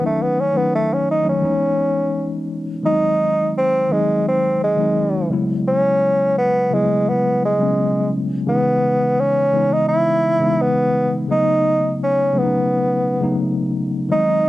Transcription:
0.01 0.37 D#3 medium
0.01 0.38 F#3 medium
0.01 0.38 A3 medium
0.01 0.39 C#4 medium
0.01 0.39 D#4 medium
0.06 0.24 A3 medium
0.22 0.42 B3 medium
0.41 0.59 C#4 medium
0.53 1.01 D#3 medium
0.53 1.02 F#3 medium
0.53 1.02 A3 medium
0.53 1.03 C#4 medium
0.53 1.03 D#4 medium
0.58 0.75 B3 medium
0.75 0.95 A3 medium
0.94 1.10 C#4 medium
1.11 1.27 D#4 medium
1.23 1.43 D#3 medium
1.23 1.43 F#3 medium
1.23 1.43 A3 medium
1.23 1.42 C#4 medium
1.23 1.44 D#4 medium
1.29 2.47 C#4 medium
1.41 2.56 E3 medium
1.41 2.56 G#3 medium
1.41 2.57 B3 medium
1.41 2.57 C#4 medium
1.41 2.57 D#4 medium
2.83 3.54 D#3 medium
2.83 3.54 F#3 medium
2.83 3.55 G#3 medium
2.83 2.92 B3 medium
2.83 3.52 D#4 loud
2.83 3.56 D#4 medium
2.92 3.59 C4 medium
3.58 3.94 C4 loud
3.89 4.48 D#3 medium
3.89 4.49 F#3 medium
3.89 4.49 G#3 medium
3.89 4.27 G#3 medium
3.89 4.50 C4 medium
3.89 4.50 D#4 medium
4.29 4.60 C4 medium
4.64 5.29 G#3 medium
4.77 5.31 D#3 medium
4.77 5.30 F#3 medium
4.77 5.30 G#3 medium
4.77 5.32 C4 medium
4.77 5.32 D#4 medium
5.30 6.43 C#3 medium
5.30 6.44 F#3 medium
5.30 6.44 G#3 medium
5.30 6.45 B3 medium
5.30 6.45 E4 medium
5.68 6.34 C#4 loud
6.38 6.75 B3 loud
6.70 7.30 C#3 medium
6.70 7.30 F#3 medium
6.70 6.79 G3 soft
6.70 7.11 G#3 medium
6.70 7.31 B3 medium
6.70 7.31 E4 medium
6.79 7.34 G#3 medium
7.09 7.44 B3 medium
7.45 8.11 G#3 medium
7.59 8.18 C#3 medium
7.59 8.18 F#3 medium
7.59 8.19 G#3 medium
7.59 8.19 B3 medium
7.59 8.19 C#4 medium
8.47 9.17 C#3 medium
8.47 9.18 E3 medium
8.47 9.18 G#3 medium
8.47 9.18 B3 medium
8.47 9.22 B3 medium
8.47 9.19 D#4 medium
9.20 9.75 C#4 loud
9.53 10.12 C#3 medium
9.53 10.12 E3 medium
9.53 10.12 G#3 medium
9.53 10.13 B3 medium
9.53 10.13 D#4 medium
9.73 9.88 D#4 loud
9.89 10.63 E4 loud
10.40 10.99 C#3 medium
10.40 11.00 E3 medium
10.40 11.00 G#3 medium
10.40 11.00 B3 medium
10.40 11.01 D#4 medium
10.62 11.13 B3 loud
11.28 11.99 C#3 medium
11.28 11.99 F#3 medium
11.28 12.00 A3 medium
11.28 12.00 B3 medium
11.28 12.00 D#4 medium
11.28 11.97 D#4 loud
12.03 12.40 C#4 medium
12.33 12.92 C#3 medium
12.33 12.93 F#3 medium
12.33 12.93 A3 medium
12.33 12.94 B3 medium
12.33 12.42 C#4 medium
12.38 13.43 B3 medium
12.43 12.97 D#4 medium
13.20 13.80 C#3 medium
13.20 13.81 F#3 medium
13.20 13.81 A3 medium
13.20 13.81 B3 medium
13.20 13.82 D#4 medium
14.09 14.49 D#3 medium
14.09 14.49 F#3 medium
14.09 14.49 G#3 medium
14.09 14.49 C4 medium
14.09 14.49 D#4 medium
14.09 14.49 D#4 loud

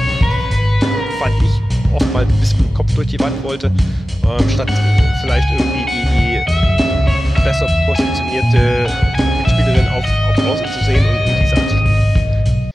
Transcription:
0.00 0.16 B1 medium
0.00 0.22 C#5 medium
0.07 snare soft
0.21 0.33 G#1 medium
0.21 0.97 B4 medium
0.21 kick loud
0.21 closed hi-hat medium
0.35 muted fingered electric bass stroke soft
0.50 0.76 G#1 medium
0.50 closed hi-hat medium
0.81 snare loud
0.81 closed hi-hat medium
0.97 1.37 A#4 medium
1.11 open hi-hat medium
1.25 1.50 G#1 medium
1.40 kick medium
1.40 closed hi-hat medium
1.70 1.85 B1 medium
1.70 closed hi-hat medium
1.85 1.97 C#2 medium
1.85 kick medium
2.00 muted fingered electric bass stroke soft
2.00 snare loud
2.00 closed hi-hat loud
2.15 2.52 G#1 medium
2.30 kick medium
2.30 open hi-hat medium
2.59 2.85 G#1 loud
2.59 kick loud
2.59 closed hi-hat medium
2.89 3.14 B1 medium
2.89 closed hi-hat medium
3.19 snare loud
3.19 closed hi-hat medium
3.49 closed hi-hat medium
3.64 3.89 F#2 medium
3.79 kick medium
3.79 closed hi-hat medium
4.08 closed hi-hat medium
4.24 muted fingered electric bass stroke soft
4.24 kick medium
4.39 4.51 G#1 medium
4.39 snare loud
4.39 closed hi-hat medium
4.68 4.94 G#2 medium
4.68 4.98 F#5 medium
4.68 snare soft
4.68 open hi-hat medium
4.98 5.11 C#2 medium
4.98 5.28 F#5 loud
4.98 kick loud
4.98 closed hi-hat medium
5.14 muted fingered electric bass stroke soft
5.28 5.53 C#2 medium
5.28 5.84 G#5 loud
5.28 closed hi-hat medium
5.58 snare loud
5.58 closed hi-hat medium
5.88 6.47 F#5 loud
5.88 open hi-hat medium
6.04 6.28 C#2 medium
6.04 snare soft
6.18 kick medium
6.18 closed hi-hat medium
6.48 6.63 E2 medium
6.48 7.09 E5 medium
6.48 closed hi-hat medium
6.63 6.76 F#2 medium
6.63 kick medium
6.78 muted fingered electric bass stroke soft
6.78 snare loud
6.78 closed hi-hat medium
6.93 7.31 C#2 medium
7.07 7.15 C#5 medium
7.07 kick medium
7.07 snare soft
7.07 open hi-hat medium
7.24 snare soft
7.36 7.63 C#2 medium
7.36 7.93 E5 loud
7.36 kick loud
7.36 closed hi-hat medium
7.68 7.93 E2 medium
7.68 closed hi-hat medium
7.96 8.55 G#5 medium
7.96 snare loud
7.96 closed hi-hat medium
8.28 open hi-hat medium
8.42 8.67 A#2 loud
8.57 8.86 G#5 loud
8.57 kick medium
8.57 closed hi-hat medium
8.86 9.14 F#5 medium
8.86 snare soft
8.86 closed hi-hat medium
9.03 muted fingered electric bass stroke soft
9.03 kick medium
9.15 9.30 C#2 medium
9.15 9.45 G#5 loud
9.15 closed hi-hat medium
9.19 snare loud
9.34 snare soft
9.45 9.72 A#1 loud
9.45 9.74 E5 medium
9.45 kick medium
9.45 open hi-hat medium
9.75 9.89 G#1 medium
9.75 10.04 F#5 medium
9.75 kick loud
9.75 closed hi-hat medium
9.92 muted fingered electric bass stroke soft
10.05 10.31 G#1 medium
10.05 10.34 D#5 medium
10.05 closed hi-hat medium
10.35 10.63 D#5 medium
10.35 snare loud
10.35 closed hi-hat medium
10.65 10.95 F#5 medium
10.65 open hi-hat medium
10.81 11.06 G#1 medium
10.95 12.71 D#5 medium
10.95 kick medium
10.95 closed hi-hat medium
11.26 11.41 B1 medium
11.26 snare soft
11.26 closed hi-hat medium
11.41 11.53 C#2 medium
11.41 kick medium
11.56 muted fingered electric bass stroke soft
11.56 snare loud
11.56 closed hi-hat medium
11.71 12.08 G#1 medium
11.86 kick medium
11.86 open hi-hat medium
12.15 12.40 G#1 medium
12.15 kick loud
12.15 closed hi-hat medium
12.46 12.71 B1 medium
12.46 closed hi-hat medium

